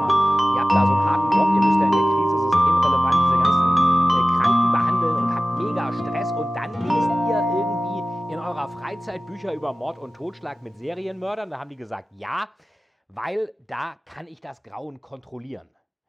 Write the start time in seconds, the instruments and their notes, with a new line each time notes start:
Already playing: nylon-string guitar G2 D3 A#3 D4
0.08 nylon-string guitar G4, glockenspiel D6
0.39 glockenspiel C6
0.70 nylon-string guitar G2, glockenspiel A#5
1.02 nylon-string guitar D#3
1.32 nylon-string guitar G3, glockenspiel A#5
1.62 nylon-string guitar D#4, glockenspiel A#5
1.92 nylon-string guitar G4, glockenspiel C6
2.52 nylon-string guitar F2, glockenspiel D6
2.83 nylon-string guitar C3, glockenspiel C6
3.12 nylon-string guitar F3, glockenspiel D6
3.44 nylon-string guitar A3, glockenspiel D#6
3.77 nylon-string guitar C4, glockenspiel D6
4.10 glockenspiel C6
4.44 nylon-string guitar A#2, glockenspiel D6
4.80 nylon-string guitar F3
5.18 nylon-string guitar A#3
5.57 nylon-string guitar D4
5.99 nylon-string guitar F4
6.73 nylon-string guitar A#2
6.80 nylon-string guitar F3
6.87 nylon-string guitar D4, glockenspiel A#5
6.95 nylon-string guitar A#4
7.02 nylon-string guitar C5
7.09 nylon-string guitar F5